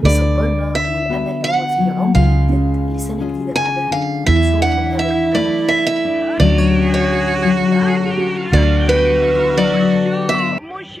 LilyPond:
<<
  \new Staff \with { instrumentName = "Steel-string acoustic guitar" } { \time 3/4 \key e \mixolydian \tempo 4 = 85 d''4 e''4 fis''4 | eis''2 gis''8 eis''8 | e''8 fis''8 e''8 d''8 e''16 e''8. | d''16 cis''8 cis''4.~ cis''16 r8 |
d''8 b'4 d''4 e''8 | }
  \new Staff \with { instrumentName = "Cello" } { \time 3/4 \key e \mixolydian r2. | r2. | e'2. | fis'2. |
fis'2. | }
  \new Staff \with { instrumentName = "Felt piano" } { \time 3/4 \key e \mixolydian a'4 r2 | r8 cis'4 r4. | e'4 r2 | r2 r8 fis'8~ |
fis'8 r2 r8 | }
  \new Staff \with { instrumentName = "Nylon-string guitar" } { \time 3/4 \key e \mixolydian << { b'4. <b fis' b'>4. | <gis cis' eis' gis'>4. <cis' eis' gis'>4. | r8 d'4 b'8 b'8 d'8 | <fis cis' fis' a'>8 cis'4 fis'8 a'8 cis'8 |
r8 b4 fis'8 a'8 b8 | } \\ { d2~ d8 fis8 | cis2 cis8 d8 | e4. a4. | d4. fis4. |
d4. fis4. | } >> }
  \new Staff \with { instrumentName = "Fingered electric bass" } { \clef bass \time 3/4 \key e \mixolydian d,2 r4 | cis,2 r4 | e,2 r4 | d,2 r4 |
d,2 r4 | }
>>